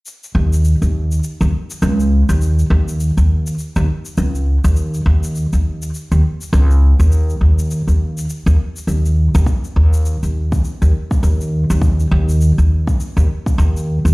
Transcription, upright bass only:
X:1
M:4/4
L:1/16
Q:"Swing 16ths" 1/4=102
K:Dblyd
V:1 name="Upright bass" clef=bass
z2 E,,3 E,,3 z E,, z2 D,,3 E,,- | E,,2 E,,3 E,,3 z E,, z2 D,,3 E,,- | E,,2 E,,3 E,,3 z E,, z2 D,,3 E,,- | E,,2 E,,3 E,,3 z E,, z2 E,,3 E,, |
z2 E,,3 E,,3 z E,, z2 E,,3 E,,- | E,,2 E,,3 E,,3 z E,, z2 E,,3 E,, |]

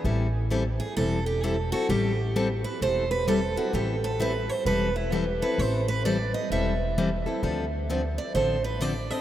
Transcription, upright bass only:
X:1
M:4/4
L:1/8
Q:"Swing" 1/4=130
K:Am
V:1 name="Upright bass" clef=bass
A,,,4 E,,,4 | A,,,4 E,,,4 | A,,,4 E,,,4 | A,,,4 E,,,4 |
D,,4 A,,,4 |]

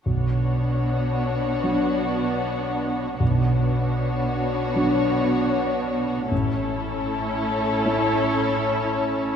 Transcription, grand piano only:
X:1
M:4/4
L:1/8
Q:1/4=77
K:Bdor
V:1 name="Grand piano"
B,,,4 [F,Dc]4 | B,,,4 [F,Dc]4 | A,,,4 [A,Ec]4 |]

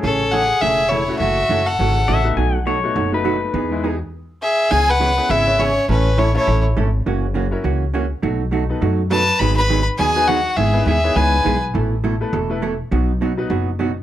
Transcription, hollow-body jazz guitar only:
X:1
M:4/4
L:1/8
Q:"Swing" 1/4=205
K:E
V:1 name="Hollow-body jazz guitar"
[C,E,A,CG] z [C,E,A,CG] z [C,E,A,CG] z [C,E,A,CG] z | [C,E,A,CF] z [C,E,A,CF] z [C,E,A,CF] z [C,E,A,CF] z | [B,,F,A,DF] z [B,,F,A,DF] z [B,,F,A,DF] z [B,,F,A,DF] z | [E,B,DG] z [E,B,DG] z4 z |
[C,E,B,CG] z [C,E,B,CG] z [C,E,B,CG] z [C,E,B,CG] z | [E,A,CEA] z [E,A,CEA] z [E,A,CEA] z [E,A,CEA] z | [C,E,^A,CF] z [C,E,A,CF] z [C,E,A,CF] z [C,E,A,CF] z | [B,,F,A,DF] z [B,,F,A,DF] z [B,,F,A,DF] z [B,,F,A,DF] z |
[D,F,B,DG] z [D,F,B,DG] z [D,F,B,DG] z [D,F,B,DG] z | [D,G,B,EG] z [D,G,B,EG] z [D,G,B,EG] z [D,G,B,EG] z | [B,,E,A,EA] z [B,,E,A,EA] z [B,,E,A,EA] z [B,,E,A,EA] z | [B,,F,B,DF] z [B,,F,B,DF] z [B,,F,B,DF] z [B,,F,B,DF] z |]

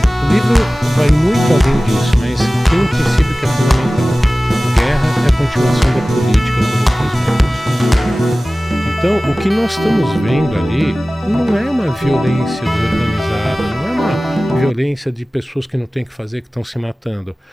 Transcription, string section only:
X:1
M:4/4
L:1/8
Q:1/4=114
K:Em
V:1 name="String section"
[FBae']8- | [FBae']8- | [FBae']8- | [FBae']8 |
[Gdbe']8- | [Gdbe']8- | [Gdbe']8 |]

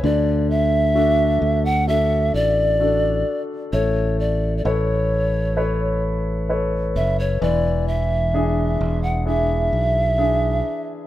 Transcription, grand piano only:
X:1
M:4/4
L:1/8
Q:1/4=65
K:Dlyd
V:1 name="Grand piano"
D,2 [DFA]2 [DFA]2 [DFA]2 | A,2 [ABc]2 [ABc]2 [ABc]2 | E,2 [DEG]2 [DEG]2 [DEG]2 |]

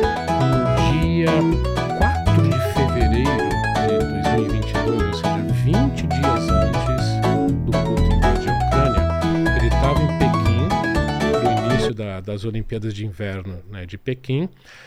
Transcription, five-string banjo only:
X:1
M:4/4
L:1/8
Q:1/4=242
K:Emix
V:1 name="Five-string banjo"
B, E E B, E E E B, | z2 [B,E] z3 [B,E] z | z2 [B,E] z3 [B,E] z | z2 [A,DF] z3 [A,DF] z |
z2 [A,DF] z3 [A,DF] z | z2 [B,E] z3 [B,E] z | z2 [B,E] z3 [B,E] z | z2 [A,CE] z3 [A,CE] z |
z2 [B,E] z3 [B,E] z | E E B, E E E E E | E E B, E E E E E | D A A, F D F A F |]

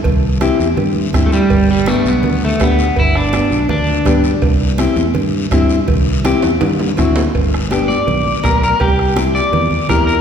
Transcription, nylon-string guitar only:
X:1
M:4/4
L:1/8
Q:1/4=164
K:G
V:1 name="Nylon-string guitar"
z2 [CEG] z3 [CEG] z | z2 [B,DG] z3 [B,DG] z | z2 [B,DG] z3 [B,DG] z | z2 [CEG] z3 [CEG] z |
z2 [CEG] z3 [CEF] z | z2 [B,DG] z3 [B,DG] z | z2 [CEG] z3 [CEG] z |]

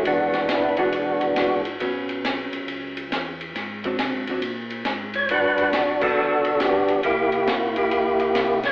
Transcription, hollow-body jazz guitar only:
X:1
M:4/4
L:1/8
Q:"Swing" 1/4=138
K:Emix
V:1 name="Hollow-body jazz guitar"
[E,G,DF]2 z [E,G,DF]3 [E,G,DF] z | [F,B,C]4- [F,B,C] z3 | z [F,^B,D]2 [F,B,D] z4 | z3 [F,B,D]3 [F,B,D] z |
[_B,E]4- [B,E] z3 |]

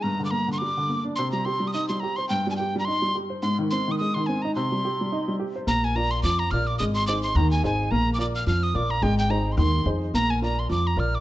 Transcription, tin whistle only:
X:1
M:4/4
L:1/16
Q:"Swing" 1/4=214
K:Cm
V:1 name="Tin whistle"
b3 d' b3 c' d'6 z2 | c'2 b2 c'3 e' e'2 c'2 b2 c'2 | g3 a g3 b c'6 z2 | c'2 z2 c'3 e' e'2 c'2 a2 b2 |
c'12 z4 | b2 a2 b2 c'2 d'2 b2 f'2 d'2 | e'2 c'2 d'2 c'2 b2 a2 a4 | b3 d' d'2 f'2 f'2 e'2 d'2 b2 |
g2 g2 b3 c' c'6 z2 | b2 a2 b2 c'2 d'2 b2 f'2 d'2 |]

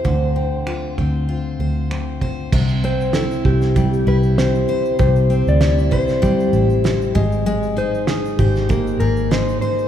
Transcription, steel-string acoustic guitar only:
X:1
M:4/4
L:1/8
Q:"Swing 16ths" 1/4=97
K:C
V:1 name="Steel-string acoustic guitar"
[D,c] C F C F c C c | C, C E2 G, E C c | C, C E c G, E C _A, | _A, _E2 c _B, _A E c |]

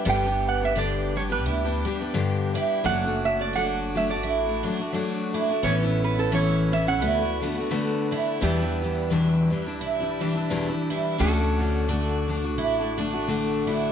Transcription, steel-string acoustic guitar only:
X:1
M:4/4
L:1/16
Q:"Swing" 1/4=86
K:D
V:1 name="Steel-string acoustic guitar"
[G,,D,G,B,DG] [G,B,DG]2 [G,B,DG] [G,,D,G,B,DG]2 [G,B,DG] [G,B,DG]2 [G,B,DG] [G,B,DG] [G,B,DG] [G,,D,G,B,DG]2 [G,B,DG]2 | [F,A,DF] [A,DF]2 [A,DF] [F,A,DF]2 [F,A,DF] [A,DF]2 [A,DF] [F,A,DF] [A,DF] [F,A,DF]2 [F,A,DF] [A,DF] | [A,,E,B,CE] [B,CE]2 [B,CE] [A,,E,B,CE]2 [E,B,CE] [B,CE] [D,A,B,F] [A,B,F] [D,A,B,F] [A,B,F] [D,A,B,F]2 [D,A,B,F]2 | [E,,B,,E,G,DE] [E,G,DE] [E,G,DE]2 [E,,B,,E,G,DE]2 [E,G,DE] [E,G,DE]2 [E,G,DE] [E,G,DE] [E,G,DE] [E,,B,,E,G,DE] [E,G,DE] [E,G,DE]2 |
[D,A,DF] [A,DF] [D,A,DF]2 [D,A,DF]2 [D,A,DF] [A,DF]2 [A,DF] [D,A,DF] [A,DF] [D,A,DF]2 [D,A,DF]2 |]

